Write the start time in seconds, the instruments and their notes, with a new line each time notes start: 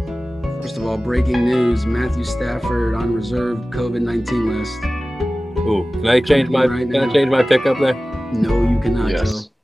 Already playing: steel-string acoustic guitar E3 C#4 G#4, ukulele G#4 C#5
0.07 upright bass C#2, steel-string acoustic guitar G#3, ukulele E4
0.43 upright bass C#3, steel-string acoustic guitar B3, ukulele C#5
0.62 steel-string acoustic guitar C#4
0.80 upright bass C#2, steel-string acoustic guitar G#3, ukulele E4
1.16 upright bass C#2, steel-string acoustic guitar C#4, ukulele C#5
1.34 upright bass B1, pedal steel guitar B4 G#5
1.53 ukulele E4, pedal steel guitar G#4 E5, steel-string acoustic guitar G#4
1.71 upright bass C#2, pedal steel guitar E4 C#5
1.90 steel-string acoustic guitar G#3, ukulele C#4
2.08 upright bass D2
2.26 upright bass A1, steel-string acoustic guitar G#4, ukulele C#5
2.63 upright bass B1, steel-string acoustic guitar F#3 F#4, ukulele B4 D5
3.00 upright bass B1, steel-string acoustic guitar B3, ukulele F#4
3.37 upright bass B2, steel-string acoustic guitar D4, ukulele D5
3.73 upright bass B1, steel-string acoustic guitar B3, ukulele F#4
4.10 steel-string acoustic guitar D4
4.28 pedal steel guitar D4 B4
4.46 pedal steel guitar E4 C#5, steel-string acoustic guitar F#4, ukulele F#4
4.83 upright bass D2, steel-string acoustic guitar B3, ukulele D4, pedal steel guitar F#4 D5
5.01 pedal steel guitar A4 F#5
5.20 upright bass E2, steel-string acoustic guitar F#3, ukulele G#4
5.55 upright bass E2, steel-string acoustic guitar F#3 G#4, ukulele G#4 B4
5.93 upright bass E2, steel-string acoustic guitar B3, ukulele F#4
6.29 upright bass E3, steel-string acoustic guitar E4, ukulele B4
6.66 upright bass E2, steel-string acoustic guitar B3, ukulele F#4
7.02 steel-string acoustic guitar E4, ukulele B4, pedal steel guitar F#5
7.38 ukulele F#4, pedal steel guitar G#4 E5, steel-string acoustic guitar G#4
7.57 pedal steel guitar F#4 D5
7.75 steel-string acoustic guitar B3, pedal steel guitar E4 C#5, ukulele E4
7.93 pedal steel guitar D4 B4
8.12 upright bass E2, steel-string acoustic guitar G#4, ukulele B4
8.49 upright bass F#1, steel-string acoustic guitar C#4 A4, ukulele A4 C#5
8.85 upright bass F#1, steel-string acoustic guitar C#4, ukulele F#4
9.22 upright bass F#2, steel-string acoustic guitar E4, ukulele C#5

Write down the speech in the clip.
First of all, breaking news: Matthew Stafford on reserved COVID nineteen list. Ooh, can I change my Right can I change my pick up there? No, you cannot, Yes.